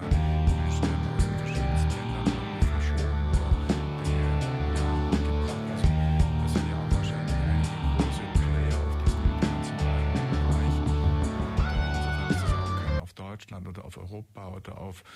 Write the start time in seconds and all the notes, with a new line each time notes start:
Already playing: D2 A2 D3 A3 D4 F#4
0.11 D#2 G3 G4 G5, kick, closed hi-hat, maracas
0.47 A#2, kick, closed hi-hat, maracas
0.66 maracas
0.82 D#3, snare, closed hi-hat, maracas
1.02 snare
1.18 G2 G3, kick, closed hi-hat, maracas
1.38 maracas
1.54 C2 G4, closed hi-hat, maracas
1.73 D#2
1.90 D#3, closed hi-hat, maracas
2.09 A#1, maracas
2.25 G3, snare, closed hi-hat, maracas
2.33 D3
2.61 D2 A3 F#4 D5, kick, closed hi-hat, maracas
2.80 maracas
2.95 D2, closed hi-hat, maracas
3.33 A2, kick, closed hi-hat, maracas
3.51 kick, maracas
3.57 A2
3.69 D3, snare, closed hi-hat, maracas
4.05 D2 A3, closed hi-hat, maracas
4.19 D3, maracas
4.41 C3 F#4, closed hi-hat, maracas
4.59 D2
4.76 D3, closed hi-hat, maracas
4.81 D4
4.95 maracas
5.11 D2 A3, snare, closed hi-hat, maracas
5.47 A2, closed hi-hat, maracas
5.67 maracas
5.82 D#2 A#3 G4 G5, kick, closed hi-hat, maracas
6.19 A#2, kick, closed hi-hat, maracas
6.39 maracas
6.55 D#3, snare, closed hi-hat, maracas
6.91 G2 G3, kick, closed hi-hat, maracas
7.11 maracas
7.26 C2 G4, closed hi-hat, maracas
7.46 D#2
7.62 D#3, closed hi-hat, maracas
7.82 C#2, maracas
7.93 D2
7.99 G3, snare, closed hi-hat, maracas
8.35 D2 A3 F#4 D5, kick, closed hi-hat, maracas
8.54 A2, maracas
8.71 D2, closed hi-hat, maracas
9.06 A2, kick, closed hi-hat, maracas
9.18 D3
9.25 kick
9.42 D3, snare, closed hi-hat, maracas
9.78 D2 D3 A3, closed hi-hat
9.98 maracas
10.15 C3 F#4, snare, maracas
10.32 D2, snare
10.42 D2
10.50 D3, high tom, maracas
10.68 high tom, maracas
10.86 D2 A3, mid tom, maracas
11.04 A2, mid tom
11.22 A2, floor tom, maracas
11.40 floor tom, maracas
11.57 D2 F#3 D4 A4 F#5, kick, closed hi-hat
11.76 kick
11.94 F#4, closed hi-hat
12.30 F#2 D3 D5, snare, closed hi-hat
12.48 kick
12.66 A2, closed hi-hat
12.85 D2 C5